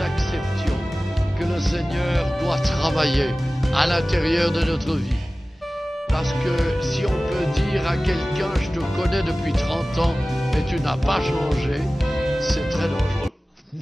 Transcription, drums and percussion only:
0.07 high conga medium
0.18 kick loud
0.18 closed hi-hat medium
0.43 open hi-hat medium
0.67 kick loud
0.67 snare loud
0.67 closed hi-hat medium
0.67 high conga medium
0.92 open hi-hat medium
0.92 muted conga medium
1.16 kick loud
1.16 closed hi-hat medium
1.16 muted conga soft
1.41 open hi-hat medium
1.41 muted conga medium
1.66 kick loud
1.66 snare medium
1.66 closed hi-hat medium
1.66 high conga medium
1.90 open hi-hat medium
1.90 high conga medium
2.05 high conga medium
2.15 kick loud
2.15 closed hi-hat medium
2.40 open hi-hat medium
2.64 kick loud
2.64 snare loud
2.64 closed hi-hat medium
2.64 high conga medium
2.89 open hi-hat medium
2.89 muted conga medium
3.14 kick loud
3.14 closed hi-hat medium
3.14 muted conga soft
3.39 open hi-hat medium
3.39 muted conga medium
3.63 kick loud
3.63 snare loud
3.63 closed hi-hat medium
3.63 high conga medium
3.87 open hi-hat medium
3.87 high conga medium
4.02 high conga medium
4.13 kick loud
4.13 closed hi-hat medium
4.38 open hi-hat medium
4.62 kick loud
4.62 snare loud
4.62 closed hi-hat medium
4.62 high conga medium
4.86 open hi-hat medium
4.86 muted conga medium
5.11 kick loud
5.11 crash medium
6.10 kick loud
6.10 crash medium
6.35 open hi-hat medium
6.58 kick loud
6.58 snare loud
6.58 closed hi-hat medium
6.58 high conga medium
6.83 open hi-hat medium
6.83 muted conga medium
7.07 kick loud
7.07 closed hi-hat medium
7.07 muted conga soft
7.32 open hi-hat medium
7.32 muted conga medium
7.56 kick loud
7.56 snare loud
7.56 closed hi-hat medium
7.56 high conga medium
7.83 open hi-hat medium
7.96 high conga medium
8.06 kick loud
8.06 closed hi-hat medium
8.32 open hi-hat medium
8.55 kick loud
8.55 snare loud
8.55 closed hi-hat medium
8.55 high conga medium
8.80 open hi-hat medium
8.80 muted conga medium
9.04 kick loud
9.04 closed hi-hat medium
9.04 muted conga soft
9.29 open hi-hat medium
9.29 muted conga medium
9.29 low conga medium
9.54 kick loud
9.54 snare loud
9.54 closed hi-hat medium
9.54 high conga medium
9.80 open hi-hat medium
9.93 high conga medium
10.04 kick loud
10.04 closed hi-hat medium
10.29 open hi-hat medium
10.53 kick loud
10.53 snare loud
10.53 closed hi-hat medium
10.53 high conga medium
10.78 open hi-hat medium
10.78 muted conga medium
11.03 kick loud
11.03 closed hi-hat medium
11.26 open hi-hat medium
11.26 muted conga medium
11.51 kick loud
11.51 snare loud
11.51 closed hi-hat medium
11.51 high conga medium
11.77 open hi-hat medium
11.90 high conga medium
12.01 kick loud
12.01 closed hi-hat medium
12.26 open hi-hat medium
12.50 kick loud
12.50 snare loud
12.50 closed hi-hat medium
12.50 high conga medium
12.74 open hi-hat medium
12.74 muted conga medium
12.99 kick loud
12.99 closed hi-hat medium
12.99 muted conga soft
13.24 open hi-hat medium
13.24 muted conga medium
13.24 low conga medium

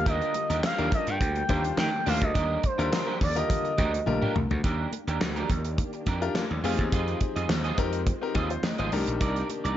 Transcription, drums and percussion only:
0.06 kick loud
0.06 closed hi-hat loud
0.22 closed hi-hat soft
0.34 closed hi-hat medium
0.34 muted conga soft
0.50 closed hi-hat medium
0.63 snare loud
0.63 clap loud
0.63 high conga medium
0.78 closed hi-hat soft
0.92 kick medium
0.92 closed hi-hat medium
1.07 closed hi-hat medium
1.21 kick loud
1.21 closed hi-hat loud
1.21 muted conga medium
1.35 closed hi-hat soft
1.49 kick loud
1.49 closed hi-hat medium
1.49 muted conga medium
1.49 low conga medium
1.64 closed hi-hat medium
1.77 snare loud
1.77 clap medium
1.77 high conga medium
2.06 open hi-hat medium
2.06 high conga medium
2.22 kick medium
2.22 closed hi-hat medium
2.35 kick loud
2.35 closed hi-hat loud
2.63 kick loud
2.63 closed hi-hat medium
2.63 muted conga soft
2.80 closed hi-hat soft
2.92 snare loud
2.92 clap loud
2.92 high conga medium
3.21 kick medium
3.21 open hi-hat medium
3.36 closed hi-hat medium
3.50 kick loud
3.50 closed hi-hat loud
3.50 muted conga medium
3.50 low conga medium
3.65 closed hi-hat soft
3.78 kick loud
3.78 closed hi-hat medium
3.78 muted conga medium
3.78 low conga medium
3.94 closed hi-hat medium
4.06 high tom medium
4.06 high conga medium
4.22 mid tom medium
4.36 mid tom loud
4.36 high conga medium
4.50 floor tom medium
4.50 high conga soft
4.64 kick loud
4.64 closed hi-hat loud
4.92 closed hi-hat medium
4.92 muted conga soft
5.08 closed hi-hat soft
5.21 snare loud
5.21 clap loud
5.21 high conga medium
5.36 closed hi-hat soft
5.50 kick medium
5.50 closed hi-hat medium
5.65 closed hi-hat medium
5.78 kick loud
5.78 closed hi-hat loud
5.78 muted conga medium
5.93 closed hi-hat soft
6.06 kick medium
6.06 closed hi-hat medium
6.06 muted conga medium
6.22 closed hi-hat medium
6.35 snare loud
6.35 clap medium
6.35 high conga medium
6.64 open hi-hat medium
6.64 high conga medium
6.79 kick medium
6.79 closed hi-hat soft
6.92 kick loud
6.92 closed hi-hat loud
7.08 closed hi-hat soft
7.21 kick medium
7.21 closed hi-hat medium
7.21 muted conga soft
7.36 closed hi-hat soft
7.49 snare loud
7.49 clap loud
7.49 high conga medium
7.64 closed hi-hat soft
7.78 kick medium
7.78 closed hi-hat medium
7.93 closed hi-hat medium
8.07 kick loud
8.07 closed hi-hat loud
8.07 muted conga medium
8.35 kick medium
8.35 closed hi-hat medium
8.35 muted conga medium
8.35 low conga medium
8.50 closed hi-hat medium
8.63 snare loud
8.63 clap medium
8.63 high conga medium
8.78 closed hi-hat soft
8.92 open hi-hat medium
8.92 high conga medium
9.07 closed hi-hat soft
9.21 kick loud
9.21 closed hi-hat loud
9.36 closed hi-hat soft
9.49 closed hi-hat medium
9.49 muted conga soft
9.65 closed hi-hat soft

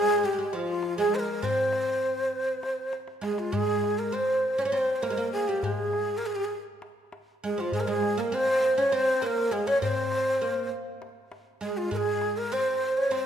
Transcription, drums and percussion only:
0.23 darbuka ka soft
0.53 darbuka tek medium
0.83 darbuka tek medium
1.13 darbuka ka soft
1.43 darbuka dum medium
1.72 darbuka tek medium
2.03 darbuka ka soft
2.33 darbuka ka soft
2.63 darbuka tek medium
2.93 darbuka tek medium
3.08 darbuka ka medium
3.23 darbuka tek medium
3.38 darbuka ka medium
3.53 darbuka dum medium
3.84 darbuka tek medium
4.14 darbuka ka soft
4.44 darbuka ka soft
4.74 darbuka tek medium
5.03 darbuka tek medium
5.63 darbuka dum medium
5.93 darbuka tek medium
6.23 darbuka ka soft
6.53 darbuka ka soft
6.82 darbuka tek medium
7.12 darbuka tek medium
7.72 darbuka dum medium
8.02 darbuka tek medium
8.32 darbuka ka soft
8.62 darbuka ka soft
8.92 darbuka tek medium
9.22 darbuka tek medium
9.82 darbuka dum medium
10.12 darbuka tek medium
10.72 darbuka ka soft
11.02 darbuka tek medium
11.32 darbuka tek medium
11.62 darbuka ka soft
11.92 darbuka dum medium
12.21 darbuka tek medium
12.51 darbuka ka soft
12.81 darbuka ka soft
13.11 darbuka tek medium

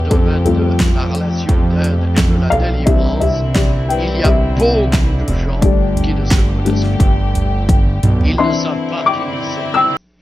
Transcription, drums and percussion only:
0.11 kick medium
0.11 closed hi-hat medium
0.45 closed hi-hat medium
0.45 floor tom medium
0.80 kick loud
0.80 snare loud
0.80 clap medium
0.80 closed hi-hat medium
1.15 closed hi-hat medium
1.49 kick medium
1.49 closed hi-hat medium
1.84 closed hi-hat medium
2.18 kick loud
2.18 snare loud
2.18 clap medium
2.18 closed hi-hat medium
2.52 closed hi-hat medium
2.52 floor tom medium
2.87 kick loud
2.87 closed hi-hat medium
3.21 closed hi-hat medium
3.21 floor tom medium
3.56 kick loud
3.56 snare loud
3.56 clap medium
3.56 closed hi-hat medium
3.90 closed hi-hat medium
4.24 kick medium
4.24 closed hi-hat medium
4.60 closed hi-hat medium
4.93 kick medium
4.93 snare loud
4.93 clap medium
4.93 closed hi-hat medium
5.28 closed hi-hat medium
5.28 floor tom medium
5.62 kick loud
5.62 closed hi-hat medium
5.97 closed hi-hat medium
5.97 floor tom medium
6.31 kick loud
6.31 snare loud
6.31 clap medium
6.31 closed hi-hat medium
6.66 closed hi-hat medium
6.83 snare soft
7.00 kick medium
7.00 closed hi-hat medium
7.35 closed hi-hat medium
7.35 floor tom medium
7.69 kick medium
7.69 closed hi-hat medium
7.69 high tom medium
8.03 closed hi-hat medium
8.03 mid tom medium
8.21 floor tom medium

